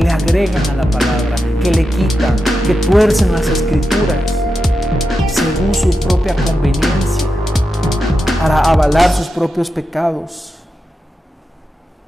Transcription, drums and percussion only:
0.01 kick
0.10 open hi-hat
0.20 closed hi-hat, mid tom
0.28 kick, closed hi-hat
0.46 open hi-hat
0.53 snare, mid tom, open hi-hat
0.59 open hi-hat
0.65 closed hi-hat
0.83 kick, mid tom
0.92 open hi-hat
1.01 snare, closed hi-hat
1.11 mid tom
1.19 closed hi-hat
1.37 closed hi-hat
1.65 closed hi-hat
1.74 kick, closed hi-hat
1.92 open hi-hat
2.01 mid tom
2.10 closed hi-hat
2.20 snare
2.28 kick, mid tom
2.38 open hi-hat
2.46 snare, closed hi-hat
2.65 closed hi-hat, mid tom
2.83 closed hi-hat
2.92 kick
3.01 open hi-hat
3.10 closed hi-hat, mid tom
3.19 kick, closed hi-hat
3.37 open hi-hat
3.47 snare, mid tom
3.55 closed hi-hat
3.73 kick, mid tom
3.83 open hi-hat
3.92 snare, closed hi-hat
4.01 mid tom
4.10 closed hi-hat
4.28 closed hi-hat
4.56 closed hi-hat
4.64 kick, closed hi-hat
4.82 open hi-hat
4.92 mid tom
5.01 closed hi-hat
5.10 snare
5.19 kick, mid tom
5.29 open hi-hat
5.37 snare, closed hi-hat
5.56 closed hi-hat, mid tom
5.74 closed hi-hat
5.83 kick
5.92 open hi-hat
6.02 closed hi-hat, mid tom
6.10 kick, closed hi-hat
6.29 open hi-hat
6.38 snare, mid tom
6.47 closed hi-hat
6.65 kick, mid tom
6.74 open hi-hat
6.83 snare, closed hi-hat
6.92 mid tom
7.01 closed hi-hat
7.19 closed hi-hat
7.47 closed hi-hat
7.55 kick, closed hi-hat
7.74 open hi-hat
7.83 closed hi-hat, mid tom
7.92 closed hi-hat
8.01 snare
8.10 kick, mid tom
8.19 open hi-hat
8.28 snare, closed hi-hat
8.46 closed hi-hat, mid tom
8.64 closed hi-hat
8.74 kick
8.83 open hi-hat
8.92 closed hi-hat, mid tom
9.01 snare, crash

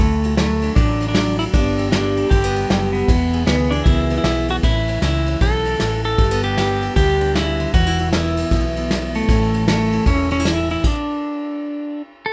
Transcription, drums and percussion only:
0.23 ride
0.37 snare, ride
0.62 ride
0.76 kick, ride
1.00 ride
1.14 snare, ride
1.39 ride
1.53 kick, ride
1.78 ride
1.92 snare, ride
2.17 ride
2.31 kick, ride
2.56 ride
2.70 snare, ride
2.94 ride
3.08 kick, ride
3.33 ride
3.47 snare, ride
3.72 ride
3.86 kick, ride
4.10 ride
4.24 snare, ride
4.48 ride
4.63 kick, ride
4.87 ride
5.02 snare, ride
5.26 ride
5.41 kick, ride
5.65 ride
5.80 snare, ride
6.04 ride
6.18 kick, ride
6.43 ride
6.57 snare, ride
6.82 ride
6.96 kick, ride
7.21 ride
7.35 snare, ride
7.60 ride
7.74 kick, ride
7.98 ride
8.13 snare, ride
8.37 ride
8.51 kick, ride
8.76 ride
8.91 snare, ride
9.14 ride
9.29 kick, ride
9.54 ride
9.68 snare, ride
9.92 ride
10.06 kick, ride
10.31 ride
10.45 snare, ride
10.70 ride
10.84 kick, crash

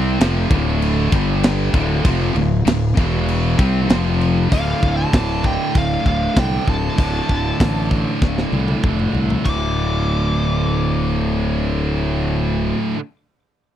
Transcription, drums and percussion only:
0.21 snare, crash
0.51 kick, crash
0.82 crash
1.12 kick, crash
1.43 snare, crash
1.74 kick, crash
2.05 kick, crash
2.36 crash
2.67 snare, crash
2.97 kick, crash
3.29 crash
3.59 kick, crash
3.90 snare, crash
4.21 crash
4.52 kick, open hi-hat
4.83 kick
5.13 kick, snare, open hi-hat
5.44 kick
5.75 kick, open hi-hat
6.06 kick
6.36 kick, snare, open hi-hat
6.68 kick
6.98 kick, open hi-hat
7.29 kick
7.60 kick, snare, open hi-hat
7.91 kick
8.22 kick, snare
8.38 snare
8.53 high tom
8.68 high tom
8.83 kick, mid tom
8.99 mid tom
9.14 floor tom
9.30 floor tom
9.46 kick, crash

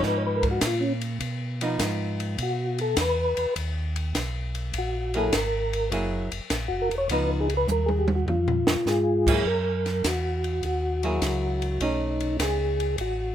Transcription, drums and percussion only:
0.03 kick, snare
0.43 kick, ride
0.61 kick, snare, hi-hat pedal, ride
1.01 ride
1.20 kick, ride
1.61 ride
1.79 kick, snare, hi-hat pedal, ride
2.20 ride
2.38 kick, ride
2.78 ride
2.97 kick, snare, hi-hat pedal, ride
3.37 ride
3.56 kick, ride
3.96 ride
4.15 kick, snare, hi-hat pedal, ride
4.55 ride
4.74 kick, ride
5.14 ride
5.33 kick, snare, hi-hat pedal, ride
5.73 ride
5.92 kick, ride
6.32 ride
6.50 kick, snare, hi-hat pedal, ride
6.91 ride
7.09 kick, ride
7.50 ride
7.68 hi-hat pedal, high tom
7.89 high tom
8.08 high tom
8.28 mid tom
8.48 floor tom
8.67 snare
8.87 snare, hi-hat pedal
9.27 kick, crash
9.45 kick
9.86 snare, ride
10.04 kick, snare, hi-hat pedal, ride
10.44 ride
10.63 kick, ride
11.03 ride
11.22 kick, snare, hi-hat pedal, ride
11.62 ride
11.81 kick, ride
12.20 ride
12.39 kick, snare, hi-hat pedal, ride
12.80 ride
12.98 kick, ride

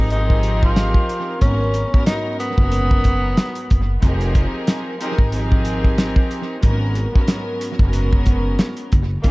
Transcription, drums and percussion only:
0.10 closed hi-hat
0.30 kick
0.43 closed hi-hat
0.63 kick
0.76 snare, closed hi-hat
0.94 kick
1.09 closed hi-hat
1.41 kick, closed hi-hat
1.74 closed hi-hat
1.94 kick
2.06 snare, closed hi-hat
2.40 closed hi-hat
2.58 kick
2.72 closed hi-hat
2.91 kick
3.04 kick, closed hi-hat
3.37 snare, closed hi-hat
3.55 closed hi-hat
3.70 kick, closed hi-hat
4.02 kick, closed hi-hat
4.21 closed hi-hat
4.35 kick, closed hi-hat
4.67 snare, closed hi-hat
5.01 closed hi-hat
5.18 kick
5.32 closed hi-hat
5.52 kick
5.65 closed hi-hat
5.84 kick
5.98 snare, closed hi-hat
6.16 kick
6.31 closed hi-hat
6.63 kick, closed hi-hat
6.95 closed hi-hat
7.16 kick
7.28 snare, closed hi-hat
7.61 closed hi-hat
7.79 kick
7.93 closed hi-hat
8.13 kick
8.26 kick, closed hi-hat
8.59 snare, closed hi-hat
8.77 closed hi-hat
8.92 kick, closed hi-hat
9.24 kick, closed hi-hat

